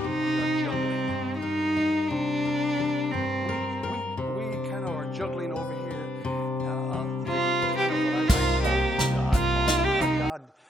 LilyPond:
<<
  \new Staff \with { instrumentName = "Ukulele" } { \time 6/8 \key c \minor \tempo 4. = 58 r2. | r2. | r2. | r2. |
bes'8 ees''8 bes''4 ees''8 bes''8 | }
  \new Staff \with { instrumentName = "Cello" } { \time 6/8 \key c \minor ees'4 c'4 ees'4 | d'4. c'4 r8 | r2. | r4. f'8. g'16 ees'8 |
f'8 g'8 r8 f'8. g'16 ees'8 | }
  \new Staff \with { instrumentName = "Steel-string acoustic guitar" } { \time 6/8 \key c \minor << { r8 ees'4. bes'8 ees'8 | r8 bes'4. bes'8 bes'8 | r8 d'4. b'8 d'8~ | d'8 d'4. b'4 |
ees'8 bes4 bes8 ees'8 bes8 | } \\ { c4 g8 g,4. | c4 g8 g,4. | c4 g8 c4. | c4 g8 c4. |
c4 g2 | } >> }
  \new Staff \with { instrumentName = "Upright bass" } { \clef bass \time 6/8 \key c \minor r2. | r2. | r2. | r2. |
c,4 c,8 c,4 c,8 | }
  \new DrumStaff \with { instrumentName = "Drums" } \drummode { \time 6/8 r4. r4. | r4. r4. | r4. r4. | r4. r4. |
<cymc bd sn>8 hh8 <hh sn>8 <hh bd>8 <hh sn>8 hh8 | }
>>